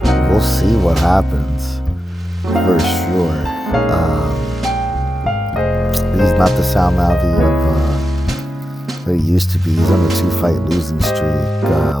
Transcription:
0.02 upright bass C2, grand piano F#3 A#3 C4, brush sweep, snare
0.06 grand piano D#4 A#4 D#5 F#5
0.96 snare, hi-hat pedal
1.87 upright bass F2, brush sweep
2.44 grand piano F#3 A3
2.51 grand piano C4 D#4
2.56 grand piano F5
2.79 snare, hi-hat pedal
2.84 grand piano F#5
3.42 grand piano A5, muted upright bass stroke
3.66 grand piano G#3 A#3
3.71 upright bass A#1, grand piano C#4 G#4 C#5 F5, brush sweep
3.77 grand piano D#4
4.63 grand piano G5, snare, hi-hat pedal
4.94 upright bass C2
5.24 upright bass G#1, grand piano F5
5.53 upright bass F1, grand piano G#4 D#5, brush sweep
5.58 grand piano C5
6.19 grand piano D#4 G#4 C5
6.45 upright bass C2, snare, hi-hat pedal
7.10 grand piano D#5
7.33 upright bass C#2, grand piano G#3 B3
7.38 grand piano C#5 D#5, brush sweep
7.42 grand piano E4 G#4
8.27 upright bass C#3, snare, hi-hat pedal
8.88 snare
9.18 upright bass F#2, brush sweep
9.77 grand piano G#3 A#3
9.85 grand piano C#4 E4
10.10 snare, hi-hat pedal
10.71 muted upright bass stroke, snare
10.99 upright bass G#2, brush sweep, snare
11.04 grand piano G4 C5 D#5
11.62 grand piano G3 A#3 C4 F4

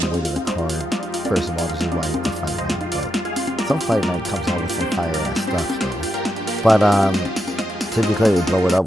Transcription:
0.03 analog synth pad F2 F3 G#3 D#4 G4, synth pluck F4, supersaw synth C5 D#5, snare, closed hi-hat, riser
0.14 synth pluck D#4, supersaw synth F4, closed hi-hat, high conga
0.25 synth pluck F4, supersaw synth F4, open hi-hat
0.36 supersaw synth F4, synth pluck A#4, closed hi-hat, high conga
0.47 synth pluck F4, supersaw synth C5 D#5, snare, closed hi-hat
0.58 synth pluck F4, supersaw synth F4, closed hi-hat
0.69 synth pluck F4, supersaw synth F4, open hi-hat
0.80 supersaw synth F4, synth pluck F5, closed hi-hat
0.92 synth pluck F4, supersaw synth F4 D5, snare, closed hi-hat
1.03 synth pluck D#4, supersaw synth F4, closed hi-hat
1.14 synth pluck F4, supersaw synth F4, open hi-hat
1.25 supersaw synth F4 D5, synth pluck A#4, closed hi-hat, high conga
1.36 synth pluck F4, supersaw synth F4, snare, closed hi-hat
1.47 synth pluck F4, supersaw synth F4, closed hi-hat
1.58 synth pluck F4, supersaw synth G#4 F5, open hi-hat
1.69 supersaw synth F4, synth pluck F5, closed hi-hat
1.81 supersaw synth F4, synth pluck F4, snare, closed hi-hat
1.92 synth pluck D#4, supersaw synth F4 D5, closed hi-hat, high conga
2.03 supersaw synth F4, synth pluck F4, open hi-hat
2.14 supersaw synth F4, synth pluck A#4, closed hi-hat, high conga
2.25 supersaw synth F4 D5, synth pluck F4, snare, closed hi-hat
2.36 synth pluck F4, supersaw synth F4, closed hi-hat
2.47 supersaw synth F4, synth pluck F4, open hi-hat
2.58 supersaw synth C5 D#5, synth pluck F5, closed hi-hat
2.69 supersaw synth F4, synth pluck F4, snare, closed hi-hat
2.81 synth pluck D#4, supersaw synth F4, closed hi-hat
2.92 supersaw synth F4 D5, synth pluck F4, open hi-hat
3.03 supersaw synth F4, synth pluck A#4, closed hi-hat
3.14 supersaw synth F4, synth pluck F4, snare, closed hi-hat
3.25 synth pluck F4, supersaw synth G#4 F5, closed hi-hat
3.36 supersaw synth F4, synth pluck F4, open hi-hat, high conga
3.47 supersaw synth F4, synth pluck F5, closed hi-hat, high conga
3.58 analog synth pad G2 A#3 D4, synth pluck F4, supersaw synth A#4 D5, snare, closed hi-hat
3.70 synth pluck D4, supersaw synth G4, closed hi-hat, high conga
3.81 synth pluck F4, supersaw synth G4, open hi-hat
3.92 supersaw synth G4, synth pluck A#4, closed hi-hat, high conga
4.03 synth pluck F4, supersaw synth A#4 D5, snare, closed hi-hat
4.14 synth pluck F4, supersaw synth G4, closed hi-hat
4.25 synth pluck F4, supersaw synth G4, open hi-hat
4.36 supersaw synth G4, synth pluck F5, closed hi-hat
4.47 synth pluck F4, supersaw synth G4 C5, snare, closed hi-hat
4.58 synth pluck D4, supersaw synth G4, closed hi-hat
4.69 synth pluck F4, supersaw synth G4, open hi-hat
4.81 supersaw synth G4 C5, synth pluck A#4, closed hi-hat, high conga
4.92 synth pluck F4, supersaw synth G4, snare, closed hi-hat
5.03 synth pluck F4, supersaw synth G4, closed hi-hat
5.14 synth pluck F4, supersaw synth A#4 D5, open hi-hat
5.25 supersaw synth G4, synth pluck F5, closed hi-hat
5.36 synth pluck F4, supersaw synth G4, snare, closed hi-hat
5.47 synth pluck D4, supersaw synth G4 C5, closed hi-hat, high conga
5.58 synth pluck F4, supersaw synth G4, open hi-hat
5.70 supersaw synth G4, synth pluck A#4, closed hi-hat, high conga
5.81 synth pluck F4, supersaw synth G4 C5, snare, closed hi-hat
5.92 synth pluck F4, supersaw synth G4, closed hi-hat
6.03 synth pluck F4, supersaw synth G4, open hi-hat
6.14 supersaw synth G4 A#4, synth pluck F5, closed hi-hat
6.25 synth pluck F4, supersaw synth G4, snare, closed hi-hat
6.36 synth pluck D4, supersaw synth G4, closed hi-hat
6.47 supersaw synth A#3 G4, synth pluck F4, open hi-hat
6.58 supersaw synth G4, synth pluck A#4, closed hi-hat
6.69 synth pluck F4, supersaw synth G4, snare, closed hi-hat
6.81 supersaw synth A#3 G4, synth pluck F4, closed hi-hat
6.92 synth pluck F4, supersaw synth G4, open hi-hat, high conga
7.03 supersaw synth G4, synth pluck F5, closed hi-hat, high conga
7.14 analog synth pad F2 G#3 D#4, synth pluck F4, supersaw synth C5 D#5, snare, closed hi-hat, tambourine
7.25 synth pluck D#4, supersaw synth F4, closed hi-hat, high conga
7.36 supersaw synth F4, synth pluck F4, snare, open hi-hat, tambourine
7.47 supersaw synth F4, synth pluck A#4, closed hi-hat, tambourine, high conga
7.58 synth pluck F4, supersaw synth C5 D#5, snare, closed hi-hat, tambourine
7.70 synth pluck F4, supersaw synth F4, closed hi-hat
7.81 synth pluck F4, supersaw synth F4, snare, open hi-hat, tambourine
7.92 supersaw synth F4, synth pluck F5, closed hi-hat, tambourine
8.03 synth pluck F4, supersaw synth C5 D#5, snare, closed hi-hat, tambourine
8.14 synth pluck D#4, supersaw synth F4, closed hi-hat
8.25 synth pluck F4, supersaw synth F4, snare, open hi-hat, tambourine
8.36 supersaw synth F4, synth pluck A#4, closed hi-hat, tambourine, high conga
8.47 synth pluck F4, supersaw synth C5 D#5, snare, closed hi-hat, tambourine
8.58 synth pluck F4, supersaw synth F4, closed hi-hat
8.70 synth pluck F4, supersaw synth F4, snare, open hi-hat, tambourine

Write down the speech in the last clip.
the weight of the card. First of all, this is why it's a fight night, but some fight night comes out with some fire ass stuff though. But um, typically they blow it up